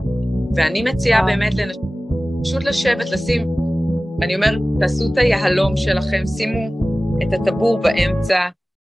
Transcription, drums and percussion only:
0.04 low conga
0.34 high conga
0.50 high conga
0.79 high conga
0.93 low conga
1.53 high conga
1.82 high conga, low conga
2.10 high conga, low conga
2.39 low conga
2.69 high conga
2.85 high conga
3.14 high conga
3.29 low conga
3.88 high conga
4.18 high conga, low conga
4.46 high conga, low conga
4.75 low conga
5.05 high conga
5.21 high conga
5.49 high conga
5.64 low conga
6.23 high conga
6.53 high conga, low conga
6.81 high conga, low conga
7.10 low conga
7.40 high conga
7.56 high conga
7.84 high conga
7.99 low conga

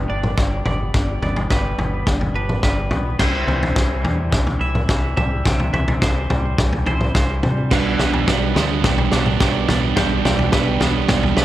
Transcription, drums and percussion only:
0.24 mid tom
0.38 kick, snare
0.66 floor tom, mid tom
0.94 kick, snare, floor tom
1.23 floor tom
1.36 floor tom
1.50 kick, snare
1.79 floor tom
2.07 kick, snare, floor tom
2.21 floor tom
2.49 mid tom
2.63 kick, snare
2.91 floor tom, mid tom
3.19 kick, snare, floor tom, crash
3.48 floor tom
3.63 floor tom
3.76 kick, snare
4.05 floor tom
4.32 kick, snare, floor tom
4.47 floor tom
4.75 mid tom
4.89 kick, snare
5.17 floor tom, mid tom
5.45 kick, snare, floor tom
5.60 floor tom
5.74 floor tom
5.88 floor tom
6.02 kick, snare
6.30 floor tom, mid tom
6.58 kick, snare, floor tom, mid tom
6.73 floor tom
6.86 floor tom
7.01 mid tom
7.15 kick, snare
7.43 floor tom, mid tom
7.71 kick, snare, floor tom, crash
7.99 snare, floor tom
8.14 floor tom
8.28 kick, snare
8.56 snare, floor tom
8.84 kick, snare, floor tom
8.98 floor tom
9.12 snare
9.26 mid tom
9.40 kick, snare
9.69 snare, floor tom, mid tom
9.97 kick, snare, floor tom
10.25 snare, floor tom
10.39 floor tom
10.52 kick, snare
10.81 snare, floor tom
11.09 kick, snare, floor tom
11.23 floor tom
11.37 snare

